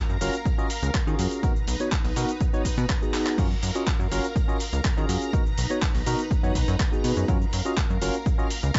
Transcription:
Already playing: string machine A#4 F5 A#5
0.09 analog synth bass F#2, shaker
0.21 analog synth bass F#1, tine electric piano C#4 F4 F#4 A#4, open hi-hat, tambourine, shaker
0.34 closed hi-hat, tambourine, shaker
0.46 kick, closed hi-hat, tambourine, shaker
0.58 tine electric piano C#4 F4 F#4 D#5, shaker
0.70 open hi-hat, tambourine, shaker
0.82 analog synth bass C#2, closed hi-hat, tambourine, shaker
0.94 kick, clap, closed hi-hat, shaker
1.06 analog synth bass D#3, tine electric piano C#4 F4 F#4 G#4, shaker
1.19 analog synth bass F#2, open hi-hat, tambourine, shaker
1.31 closed hi-hat, tambourine, shaker
1.43 tine electric piano B3 D#4 F#4 A#4, string machine D#4 B4 A#5, kick, closed hi-hat, tambourine, shaker
1.56 analog synth bass B1, shaker
1.67 analog synth bass B1, open hi-hat, tambourine, shaker
1.80 tine electric piano B3 D#4 F#4 C#5, closed hi-hat, tambourine, shaker
1.92 kick, clap, shaker
2.04 analog synth bass B1, open hi-hat, shaker
2.16 analog synth bass B2, tine electric piano B3 D#4 F#4 A#4, open hi-hat, tambourine, shaker
2.28 closed hi-hat, tambourine, shaker
2.41 kick, closed hi-hat, tambourine, shaker
2.53 tine electric piano B3 D#4 F#4 C#5, shaker
2.65 kick, open hi-hat, tambourine, shaker
2.78 analog synth bass B2, closed hi-hat, tambourine, shaker
2.89 kick, clap, closed hi-hat, shaker
3.02 tine electric piano B3 D#4 F#4 G#4, shaker
3.14 clap, open hi-hat, tambourine, shaker
3.26 clap, closed hi-hat, tambourine, shaker
3.38 analog synth bass F#2, tine electric piano C#4 F4 F#4 A#4, string machine A#4 F5, kick, closed hi-hat, crash, shaker
3.51 shaker
3.63 analog synth bass F#2, open hi-hat, tambourine, shaker
3.75 tine electric piano C#4 F4 F#4 D#5, closed hi-hat, tambourine, shaker
3.86 kick, clap, tambourine, shaker
3.99 analog synth bass F#2, shaker
4.11 analog synth bass F#1, tine electric piano C#4 F4 F#4 A#4, open hi-hat, tambourine, shaker
4.24 closed hi-hat, tambourine, shaker
4.36 kick, closed hi-hat, shaker
4.48 tine electric piano C#4 F4 F#4 D#5, shaker
4.60 open hi-hat, tambourine, shaker
4.72 analog synth bass C#2, closed hi-hat, tambourine, shaker
4.84 kick, clap, closed hi-hat, tambourine, shaker
4.97 analog synth bass D#3, tine electric piano C#4 F4 F#4 G#4, shaker
5.09 analog synth bass F#2, open hi-hat, tambourine, shaker
5.22 closed hi-hat, tambourine, shaker
5.33 tine electric piano B3 D#4 F#4 A#4, string machine D#4 B4, kick, closed hi-hat, tambourine, shaker
5.46 analog synth bass B1, shaker
5.58 analog synth bass B1, open hi-hat, tambourine, shaker
5.70 tine electric piano B3 D#4 F#4 C#5, closed hi-hat, tambourine, shaker
5.82 kick, clap, shaker
5.95 analog synth bass B1, open hi-hat, shaker
6.06 analog synth bass B2, tine electric piano B3 D#4 F#4 A#4, open hi-hat, tambourine, shaker
6.19 closed hi-hat, tambourine, shaker
6.31 kick, closed hi-hat, shaker
6.43 analog synth bass F#2, tine electric piano B3 D#4 F#4 C#5, shaker
6.55 analog synth bass B1, kick, open hi-hat, tambourine, shaker
6.68 analog synth bass F#2, closed hi-hat, tambourine, shaker
6.80 kick, clap, closed hi-hat, tambourine, shaker
6.92 tine electric piano B3 D#4 F#4 G#4, shaker
7.04 analog synth bass B2, open hi-hat, tambourine, shaker
7.17 analog synth bass F#2, closed hi-hat, tambourine, shaker
7.28 analog synth bass F#2, tine electric piano C#4 F4 F#4 A#4, string machine A#4 F5, kick, closed hi-hat, tambourine, shaker
7.42 shaker
7.53 analog synth bass F#2, open hi-hat, tambourine, shaker
7.65 tine electric piano C#4 F4 F#4 D#5, closed hi-hat, tambourine, shaker
7.77 kick, clap, tambourine, shaker
7.90 analog synth bass F#2, shaker
8.01 analog synth bass F#1, tine electric piano C#4 F4 F#4 A#4, open hi-hat, tambourine, shaker
8.14 closed hi-hat, tambourine, shaker
8.26 kick, closed hi-hat, shaker
8.38 tine electric piano C#4 F4 F#4 D#5, shaker
8.50 open hi-hat, tambourine, shaker
8.63 analog synth bass C#2, closed hi-hat, tambourine, shaker
8.75 kick, clap, closed hi-hat, shaker

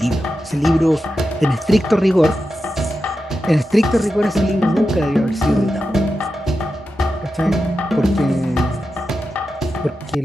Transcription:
Already playing: talking drum F3
0.11 bombo low, djembe bass, low conga, shekere
0.24 bombo rim, cowbell, djembe tone, high conga
0.37 djembe slap, shekere
0.51 djembe slap, high conga
0.65 bombo rim, bombo low, cowbell, high conga, shekere
0.77 djembe slap
0.91 bombo rim, cowbell, shekere
1.04 bombo rim, djembe tone, high conga
1.17 bombo low, cowbell, djembe bass, low conga, shekere
1.31 djembe slap
1.45 bombo rim, high conga
1.58 cowbell, djembe slap
1.71 bombo low, djembe bass, low conga, shekere
1.84 bombo rim, cowbell, djembe tone
1.98 djembe slap, shekere
2.11 djembe slap, high conga
2.24 bombo rim, bombo low, cowbell, high conga, djembe bass, low conga, shekere
2.37 djembe slap
2.51 bombo rim, cowbell, shekere
2.64 bombo rim, djembe tone, high conga
2.76 bombo rim, bombo low, cowbell, djembe slap, djembe bass, low conga, shekere
2.90 djembe slap, high conga, shekere
3.03 bombo rim, djembe slap, shekere
3.17 cowbell, djembe slap, high conga
3.30 bombo rim, djembe slap, djembe bass, low conga, shekere
3.44 bombo rim, cowbell, djembe slap, djembe tone, high conga
3.57 shekere
3.70 bombo rim, djembe slap
3.83 bombo rim, bombo low, cowbell, djembe bass, low conga, shekere
3.96 bombo rim, shekere
4.10 cowbell, high conga
4.23 bombo rim, djembe slap, djembe tone, high conga, shekere
4.35 talking drum G3, bombo low, cowbell, djembe bass, low conga, shekere
4.50 djembe slap
4.62 talking drum A3, bombo rim, high conga
4.76 talking drum C4, cowbell, djembe slap
4.89 bombo low, djembe bass, low conga, shekere
5.02 bombo rim, djembe tone, high conga
5.15 talking drum A3, djembe slap, shekere
5.28 djembe slap, high conga
5.41 bombo rim, bombo low, cowbell, high conga, djembe bass, low conga, shekere
5.49 talking drum A3
5.55 talking drum G3, djembe slap
5.68 bombo rim, cowbell, shekere
5.81 bombo rim, djembe tone, high conga
5.89 talking drum A3
5.94 talking drum G3, bombo low, cowbell, djembe bass, low conga, shekere
6.07 djembe slap
6.20 bombo rim, high conga
6.34 cowbell, djembe slap
6.47 bombo low, djembe bass, low conga, shekere
6.59 bombo rim, cowbell, djembe tone, high conga
6.73 djembe slap, shekere
6.86 djembe slap, high conga
6.99 bombo rim, bombo low, cowbell, high conga, djembe bass, shekere
7.13 djembe slap
7.26 bombo rim, cowbell, shekere
7.39 bombo rim, djembe tone, high conga
7.46 talking drum G3
7.52 talking drum F3, bombo low, cowbell, djembe bass, low conga, shekere
7.65 djembe slap
7.79 bombo rim, high conga
7.91 talking drum A3, cowbell, djembe slap
8.03 talking drum G3, bombo low, djembe bass, low conga, shekere
8.17 bombo rim, cowbell, djembe tone, high conga
8.30 talking drum F3, djembe slap, shekere
8.44 djembe slap, high conga
8.56 bombo rim, bombo low, cowbell, high conga, djembe bass, low conga, shekere
8.69 djembe slap
8.83 bombo rim, cowbell, shekere
8.96 bombo rim, djembe tone, high conga
9.09 bombo rim, bombo low, cowbell, djembe slap, high conga, djembe bass, low conga, shekere
9.22 djembe slap
9.36 bombo rim
9.48 bombo rim, cowbell, high conga
9.61 bombo low, high conga, djembe bass, low conga, shekere
9.75 bombo rim, cowbell, djembe tone, high conga
9.89 high conga
10.01 djembe slap, low conga

